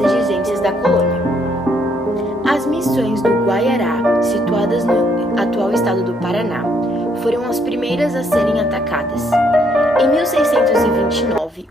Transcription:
upright piano
Already playing: F2 C3 G#3 C4 G4 G#4 C5 D5
0.03 C4 G4 D5
0.46 G#3
0.85 F2 C5
1.25 C3
1.66 C4 G4
2.06 G#3
2.45 C4 G4
2.86 C3
3.25 A#2 A#4
3.65 A#3
4.04 D4 F4 D5
4.46 F3
4.88 D4 F4 C5
5.32 A#3
5.73 A#2 A#4
6.20 F3
6.64 D4 F4
7.06 A#3
7.48 D4 F4
7.90 F3
8.32 D#2 D5
9.14 A#2
9.32 F5
9.53 D#5
9.75 D5
9.96 C5
10.36 D5
10.56 C5
10.75 D#2 A#4

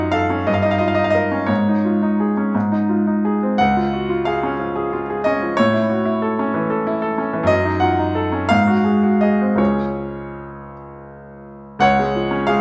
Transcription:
grand piano
Already playing: F#2 D#4 F4 F#5
0.12 A4 F5
0.30 C#4
0.47 G2 D#5
0.54 F5
0.62 D#4 D#5
0.71 F5
0.78 F4 D#5
0.88 F5
0.95 D#5
0.99 D#4
1.04 F5
1.10 D#5
1.15 A#4
1.32 C#4
1.47 G#2 C#5
1.68 D#4
1.85 F4
2.02 D#4
2.20 G#4
2.37 C#4
2.55 G#2
2.72 D#4
2.89 F4
3.07 D#4
3.25 G#4
3.43 C4
3.58 C#2 F#5
3.77 F4
3.93 F#4
4.09 F4
4.25 G#4 F5
4.43 C#4
4.60 F3
4.75 G#4
4.93 F4
5.10 G#4
5.24 C#4 D#5
5.42 F3
5.57 A2 C#5
5.73 E4
5.90 F#4
6.05 E4
6.22 A4
6.39 C#4
6.54 E3
6.70 A4
6.87 E4
7.02 A4
7.18 C#4
7.33 E3
7.43 F#2 D#5
7.65 D#4
7.80 F4 F#5
7.99 D#4
8.15 A4
8.32 C#4
8.49 G#2 F5
8.67 F#4
8.84 G#4
9.03 F#4
9.21 G#4 D#5
9.41 C4
9.55 C#2 F3 C#4 G#4 C#5
11.79 C#2 C#5 F#5
11.99 G#3
12.15 F3
12.31 C#4
12.47 G#3 G#4 F5

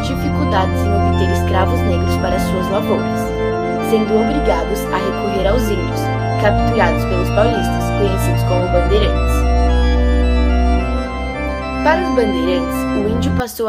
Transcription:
pipe organ
0.04 F1 F2 F5
0.18 C4
0.32 C5
0.45 C4
0.58 D4 D5
0.71 C4
0.85 F5
0.99 C4
1.12 C3 A5
1.25 C4
1.39 C5
1.52 C4
1.66 D4 D5
1.78 C4
1.91 F5
2.06 C4
2.18 A1 A2 F5
2.31 C4
2.45 C5
2.58 C4
2.71 D4 D5
2.85 C4
2.98 F5
3.11 C4
3.25 A1 A2 C5
3.38 A3
3.52 F4
3.64 C4
3.78 D4 G4
3.92 C4
4.05 F5
4.18 C4
4.32 A1 A2 F5
4.45 C4
4.58 C5
4.72 C4
4.86 D4 D5
4.99 C4
5.12 F5
5.25 C4
5.38 A1 A2 C5
5.52 A3
5.64 F4
5.78 C4
5.91 D4 G4
6.05 C4
6.18 F5
6.31 C4
6.44 A#1 A#2 F5
6.59 D4
6.71 D5
6.85 D4
6.98 E5
7.12 D4
7.26 F5
7.40 D4
7.53 A#1 A#2 G5
7.66 F3
7.80 D5
7.93 D4
8.06 E5
8.20 D4
8.34 F5
8.48 D4
8.61 B1 B2 F5
8.75 D4
8.89 D5
9.02 D4
9.15 E5
9.29 D4
9.42 F5
9.56 D4
9.69 B3 G#5
9.82 D4
9.96 D5
10.08 D4
10.23 E5
10.36 D4
10.49 F5
10.65 D4
10.79 C2 C3 E5
10.93 C4
11.06 C5
11.21 C4
11.34 D4 D5
11.47 C4
11.61 E5
11.76 C4
11.89 G3 G5
12.04 C4
12.18 C5
12.32 C4
12.46 D4 D5
12.59 C4
12.74 E5
12.88 C4
13.01 F1 F2
13.15 C3
13.29 C4

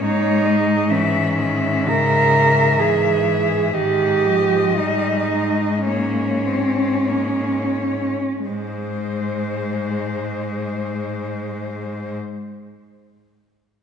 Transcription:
cello
0.03 G#2 G#3 D#4 C#5
0.46 D#5
0.90 E3 C#4 E5
1.38 D#3 E5
1.87 C#3 A#4
2.79 E3 G#4
3.74 G#2 D#3 G4 D#5
4.25 F3
4.77 G3 D#4
5.31 G#3
5.86 A#3 C#4 C#5
6.46 C4
7.09 A#3 C#5
8.47 G#2 G#3 C5

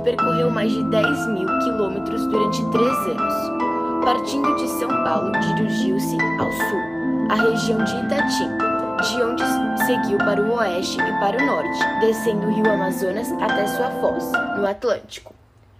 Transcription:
felt piano
Already playing: E2 B3 G#4 B4 E5
0.19 A1 E5 E6
0.44 A3
0.65 C4
0.85 E4
1.04 A4 F5 F6
1.28 E4
1.48 C4 E5 E6
1.72 A4
1.93 E4
2.15 C4
2.34 E2 C5 C6
2.58 A3
2.73 B1 D6
2.86 E6
2.90 D5 D6
3.00 G#3
3.18 D4 E5 E6
3.42 E4
3.60 G#4 B4 B5
3.84 E4
4.02 D4 C5 C6
4.26 G#4
4.44 E4 D5 D6
4.70 D4
4.90 B2 E5 E6
5.15 G#3
5.34 A1 A5 A6
5.59 A3
5.80 C4
6.01 E4
6.19 A4 B5 B6
6.42 C5
6.60 A4 A5 A6
6.83 E4
7.02 C4
7.23 A3
7.39 E2 F5 F6
7.62 A3
7.76 C2 G5 G6
8.02 A3
8.19 C4 A5 A6
8.42 E4
8.60 A4 E5 E6
8.83 C5
8.99 A4 F5 F6
9.22 E4
9.40 C4 G5 G6
9.63 A3
9.80 C3 A5 A6
10.03 A3
10.18 F2 F5 F6
10.43 A3
10.63 D4
10.82 F4
10.99 A4 A5 A6
11.22 D5
11.39 A4 B5 B6
11.64 F4
11.81 D4 A5 A6
12.04 A3
12.26 F3
12.46 A3
12.65 F2 A5 A6
12.88 B3
13.09 D4
13.31 F4
13.49 B4 G5 G6
13.73 D5
13.95 B4
14.16 F4
14.34 D4 F5 F6
14.58 B3

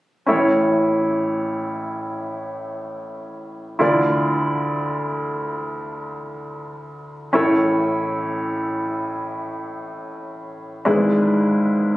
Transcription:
grand piano
0.26 A1 A2 C#4 E4 A4 C#5
3.79 D2 D3 E4 F4 A4 D5
7.33 A1 A2 C#4 E4 A4 C#5
10.85 G#1 G#2 D4 E4 G#4 B4

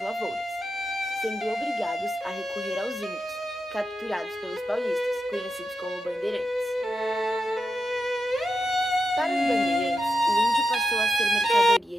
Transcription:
violin
Already playing: F5
0.62 G5
1.41 F5
2.24 C#5
3.03 D#5
3.80 G#4
4.57 B4
5.33 C#5
6.07 B4
6.82 A3 A4
7.57 B4
8.45 F#5
9.21 C#4 F5
10.00 A#5
10.74 G#5
11.47 A#4 A#5

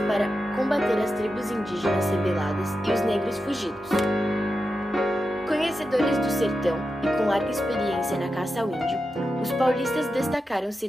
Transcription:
grand piano
Already playing: G#1 G#2 F#4 G#4 A#4 C#5
0.78 F#4 G#4 A#4 D#5
1.83 G1 G2 F4 G4 C#5 D#5
2.87 F4 G4 C#5 D#5
3.91 G#1 G#2 F#4 G#4 A#4 C#5
4.94 F#4 G#4 A#4 C#5
5.99 C#2 C#3 D#4 F4 A#4 C#5
7.03 D#4 F4 A#4 D#5
7.40 C5 D#5
7.57 A#4 C#5
7.74 C#5 F5
7.93 F5 G#5
8.09 C#3 F3 C4
8.73 F#5
8.81 F5
9.15 C#3 F3 B3
9.50 C#5
9.67 B4
9.85 A#4
10.19 F#2 D#3 A#3

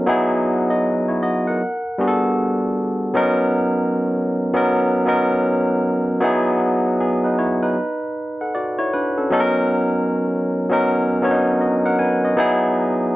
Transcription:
tine electric piano
0.06 F#3 B3 D#4 E4 G#4
0.70 F#4 D#5
1.08 E4 C#5
1.23 F#4 D#5
1.47 A#4 F#5
1.98 G3 B3 D4 F#4 G#4
2.08 A4
3.14 F#3 B3 C#4 D#4 A#4
4.53 F#3 B3 C#4 D#4 A#4
5.06 F#3 B3 C#4 D#4 A#4
6.21 F#3 B3 D#4 E4 G#4
7.00 B3 G#4
7.24 D#4 B4
7.39 E4 C#5
7.63 D#4 B4
8.41 A4 F#5
8.55 F#4 D5
8.79 E4 C#5
8.94 D4 B4
9.18 C#4 A4
9.30 F#3 B3 C#4 D#4 A4
9.40 A#4
10.69 F#3 B3 C#4 D#4 A#4
11.22 F#3 B3 C#4 D4 C#5
11.31 D#4
11.61 F#4 D#5
11.86 A#4 F#5
11.99 B4 G#5
12.25 F#4 D#5
12.36 F#3 B3 D#4 E4 G#4

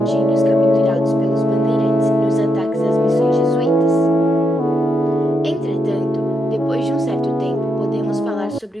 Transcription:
french horn
Already playing: G#3
0.08 C#3 A3 E4 C#5
0.97 A3 E4 A4
2.74 D3 A3 F4 B4
3.20 B3
3.66 E3 C#4 E4 A4
4.60 D3 B3 E4 G#4
5.56 C#3 A3 E4 F#4
6.57 C#4 E4
7.07 B3 G#4
7.55 A3 F#4
8.05 G#3 E4
8.32 D4
8.52 A2 C#4 E4

